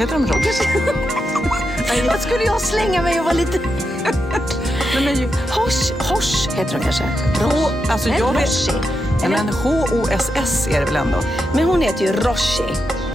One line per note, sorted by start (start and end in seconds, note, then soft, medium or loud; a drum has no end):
0.00 0.21 G#1 medium
0.00 0.23 D#3 medium
0.00 0.23 G#3 medium
0.00 1.41 G#3 medium
0.00 0.26 A#3 medium
0.00 0.23 C4 medium
0.00 1.41 D#4 medium
0.00 0.77 F4 medium
0.00 0.24 G4 medium
0.00 0.42 G4 medium
0.00 1.41 A#4 medium
0.00 0.61 C5 medium
0.00 1.41 C5 medium
0.09 0.94 C4 medium
0.09 1.11 C5 loud
0.09 cabasa soft
0.09 low woodblock medium
0.27 0.39 G#1 medium
0.27 0.39 D#3 medium
0.27 0.39 G#3 medium
0.27 1.10 A#3 medium
0.27 0.39 C4 medium
0.27 0.40 G#4 medium
0.41 1.41 D#3 medium
0.41 1.41 G#3 medium
0.41 1.42 C4 medium
0.41 2.11 G4 medium
0.41 1.43 A#4 loud
0.41 kick loud
0.41 cabasa medium
0.60 0.87 D#2 medium
0.60 2.29 C5 medium
0.60 snare medium
0.60 cabasa soft
0.60 low woodblock medium
0.77 2.44 F4 medium
0.77 cabasa soft
0.95 1.07 D#1 loud
0.95 1.27 C4 loud
1.09 1.95 A#3 medium
1.09 1.43 D#5 loud
1.09 cabasa medium
1.09 low woodblock medium
1.28 1.43 C4 loud
1.28 cabasa soft
1.43 1.89 F1 medium
1.43 4.11 F3 medium
1.43 1.61 C4 medium
1.43 9.49 C4 medium
1.43 4.11 G4 medium
1.43 1.75 F5 loud
1.43 kick loud
1.43 cabasa soft
1.61 1.77 C4 medium
1.61 low woodblock medium
1.77 2.62 C4 medium
1.77 2.79 D#5 loud
1.77 cabasa medium
1.96 2.40 F1 medium
1.96 2.78 A#3 medium
1.96 cabasa soft
2.11 3.31 G4 medium
2.11 snare medium
2.11 cabasa soft
2.11 low woodblock medium
2.29 4.27 C5 medium
2.44 2.90 F1 loud
2.44 3.12 F4 medium
2.44 kick loud
2.44 cabasa medium
2.62 3.08 D#3 medium
2.62 3.08 G#3 medium
2.62 2.97 C4 loud
2.62 3.09 C4 medium
2.62 3.09 F4 medium
2.62 cabasa soft
2.62 low woodblock medium
2.77 4.46 A#3 medium
2.77 3.31 C5 loud
2.77 cabasa soft
2.97 3.09 F1 medium
2.97 3.80 C4 medium
3.12 3.46 F4 medium
3.12 cabasa medium
3.12 low woodblock medium
3.29 3.57 C2 medium
3.29 3.98 G4 medium
3.29 3.47 A#4 medium
3.29 snare medium
3.29 cabasa soft
3.45 4.13 F4 loud
3.45 3.98 C5 loud
3.45 cabasa soft
3.64 3.77 C2 loud
3.64 4.18 G3 loud
3.64 low woodblock medium
3.78 5.28 D#3 medium
3.78 5.28 A#3 medium
3.78 5.29 C4 medium
3.78 4.32 C4 medium
3.78 5.29 G4 loud
3.78 cabasa medium
3.98 5.47 G4 loud
3.98 cabasa soft
4.07 4.14 C5 medium
4.12 4.59 C2 medium
4.12 9.49 C3 medium
4.12 9.49 G3 medium
4.12 9.49 D#4 medium
4.12 5.81 F4 medium
4.12 4.65 A#4 medium
4.12 kick loud
4.12 open hi-hat soft
4.12 cabasa soft
4.31 4.65 C4 loud
4.31 djembe tone medium
4.31 low woodblock medium
4.47 5.32 A#3 medium
4.47 cabasa medium
4.64 5.09 C2 medium
4.64 4.80 C4 medium
4.64 4.79 C5 medium
4.64 open hi-hat medium
4.64 djembe slap soft
4.64 cabasa soft
4.80 4.98 C4 medium
4.80 5.34 A#4 loud
4.80 snare medium
4.80 open hi-hat soft
4.80 cabasa soft
4.80 low woodblock medium
4.99 5.14 C4 medium
5.14 5.60 C2 loud
5.14 5.99 C4 medium
5.14 djembe slap medium
5.14 cabasa medium
5.32 5.62 D#3 medium
5.32 5.62 A#3 medium
5.32 6.15 A#3 medium
5.32 5.62 C4 medium
5.32 5.63 G4 medium
5.32 5.47 C5 medium
5.32 kick loud
5.32 open hi-hat soft
5.32 djembe bass medium
5.32 cabasa soft
5.32 low woodblock medium
5.47 7.15 G4 medium
5.47 6.19 C5 loud
5.47 open hi-hat soft
5.47 cabasa soft
5.65 5.78 C2 loud
5.65 5.78 D#3 medium
5.65 5.78 A#3 medium
5.65 5.78 C4 medium
5.65 5.79 A#4 medium
5.65 7.34 C5 loud
5.81 7.98 D#3 medium
5.81 7.98 A#3 medium
5.81 7.99 C4 medium
5.81 7.50 F4 medium
5.81 7.99 C5 medium
5.81 kick loud
5.81 djembe tone medium
5.81 djembe bass medium
5.81 cabasa medium
5.81 low woodblock medium
5.99 6.26 G1 medium
5.99 6.33 C4 medium
5.99 snare medium
5.99 open hi-hat medium
5.99 cabasa soft
6.15 7.00 A#3 medium
6.15 open hi-hat soft
6.15 cabasa soft
6.33 6.46 G1 medium
6.33 6.48 C4 loud
6.33 low woodblock medium
6.48 6.67 C4 medium
6.48 6.83 D#5 loud
6.48 djembe tone soft
6.48 cabasa medium
6.67 6.82 C4 medium
6.67 open hi-hat medium
6.67 cabasa soft
6.81 7.29 C2 loud
6.81 7.67 C4 medium
6.81 7.17 F5 loud
6.81 kick loud
6.81 open hi-hat soft
6.81 cabasa soft
6.81 low woodblock medium
7.01 7.83 A#3 medium
7.01 djembe tone medium
7.15 8.84 G4 medium
7.15 8.18 D#5 loud
7.15 cabasa medium
7.34 7.79 C2 medium
7.34 9.03 C5 loud
7.34 open hi-hat medium
7.34 djembe slap medium
7.34 cabasa soft
7.34 low woodblock medium
7.50 9.18 F4 medium
7.50 snare medium
7.50 open hi-hat soft
7.50 cabasa soft
7.68 8.02 C4 medium
7.83 8.30 C2 loud
7.83 8.69 A#3 medium
7.83 kick loud
7.83 djembe slap medium
7.83 cabasa medium
7.83 low woodblock medium
8.02 8.48 D#3 medium
8.02 8.48 A#3 medium
8.02 8.17 C4 loud
8.02 8.48 C4 medium
8.02 8.48 G4 medium
8.02 open hi-hat medium
8.02 djembe bass medium
8.02 cabasa soft
8.16 8.35 C4 medium
8.16 8.69 C5 loud
8.16 open hi-hat soft
8.16 cabasa soft
8.35 8.48 C2 loud
8.35 8.51 C4 medium
8.35 djembe tone medium
8.35 low woodblock medium
8.51 9.37 C4 medium
8.51 djembe slap medium
8.51 djembe bass medium
8.51 cabasa medium
8.68 8.95 G1 medium
8.68 9.50 D#3 medium
8.68 9.53 A#3 medium
8.68 9.51 A#3 medium
8.68 9.51 C4 medium
8.68 8.85 A#4 medium
8.68 snare medium
8.68 open hi-hat medium
8.68 cabasa soft
8.72 9.52 G4 medium
8.83 10.54 G4 medium
8.83 9.36 C5 medium
8.83 open hi-hat soft
8.83 cabasa soft
8.83 low woodblock medium
9.03 9.16 G1 medium
9.03 10.72 C5 loud
9.03 djembe slap medium
9.19 10.87 F4 medium
9.19 cabasa medium
9.37 9.71 C4 loud
9.37 open hi-hat medium
9.37 djembe tone medium
9.37 cabasa soft
9.37 low woodblock medium
9.51 9.98 G#1 loud
9.51 12.20 G#3 medium
9.51 10.38 A#3 medium
9.51 12.20 D#4 medium
9.51 10.06 A#4 loud
9.51 12.20 A#4 medium
9.51 12.20 C5 medium
9.51 kick loud
9.51 open hi-hat soft
9.51 cabasa soft
9.71 9.87 C4 loud
9.71 djembe tone medium
9.86 10.05 C4 medium
9.86 cabasa medium
9.86 low woodblock medium
10.04 10.48 G#1 medium
10.04 10.20 C4 medium
10.04 10.73 C5 loud
10.04 open hi-hat medium
10.04 djembe slap medium
10.04 cabasa soft
10.19 11.05 C4 medium
10.19 snare medium
10.19 open hi-hat soft
10.19 cabasa soft
10.37 11.21 A#3 medium
10.37 low woodblock medium
10.53 10.99 G#1 loud
10.53 12.22 G4 medium
10.53 djembe slap medium
10.53 cabasa medium
10.71 11.01 D#3 medium
10.71 11.01 G#3 medium
10.71 11.02 C4 medium
10.71 11.02 G4 medium
10.71 10.84 A#4 medium
10.71 12.40 C5 loud
10.71 kick loud
10.71 open hi-hat medium
10.71 djembe bass medium
10.71 cabasa soft
10.85 12.56 F4 medium
10.85 11.57 C5 loud
10.85 open hi-hat soft
10.85 cabasa soft
10.85 low woodblock medium
11.05 11.17 G#1 loud
11.05 11.17 D#3 medium
11.05 11.18 G#3 medium
11.05 11.39 C4 medium
11.05 11.18 C4 medium
11.05 11.18 G#4 medium
11.19 12.20 D#3 medium
11.19 12.20 G#3 medium
11.19 12.06 A#3 medium
11.19 12.21 C4 medium
11.19 12.22 A#4 loud
11.19 kick loud
11.19 djembe tone medium
11.19 djembe bass medium
11.19 cabasa medium
11.39 11.65 D#2 medium
11.39 11.54 C4 loud
11.39 snare medium
11.39 open hi-hat medium
11.39 cabasa soft
11.39 low woodblock medium
11.54 11.73 C4 medium
11.54 open hi-hat soft
11.54 cabasa soft
11.72 11.85 D#1 medium
11.72 11.88 C4 medium
11.87 12.73 C4 medium
11.87 12.23 C5 medium
11.87 djembe tone soft
11.87 cabasa medium
11.87 low woodblock medium
12.06 12.89 A#3 medium
12.06 open hi-hat medium
12.06 cabasa soft
12.21 12.68 F1 loud
12.21 13.13 F3 medium
12.21 13.13 C4 medium
12.21 13.13 G4 medium
12.21 12.91 D#5 loud
12.21 kick loud
12.21 open hi-hat soft
12.21 cabasa soft
12.40 13.13 C5 loud
12.40 djembe tone medium
12.40 low woodblock medium
12.56 13.13 F4 medium
12.56 cabasa medium
12.74 13.13 F1 medium
12.74 13.07 C4 loud
12.74 open hi-hat medium
12.74 djembe slap medium
12.74 cabasa soft
12.89 13.13 A#3 medium
12.89 13.13 C5 medium
12.89 snare medium
12.89 open hi-hat soft
12.89 cabasa soft
12.89 low woodblock medium
13.07 13.13 C4 medium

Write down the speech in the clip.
Heter de Roche? Vad skulle jag slänga mig och vara lite... Nej, men Hors, Hors heter de kanske? H, alltså Nej, jag vet, Roshi. Eller? men H-O-S-S är det väl ändå? Men hon heter ju Roshi.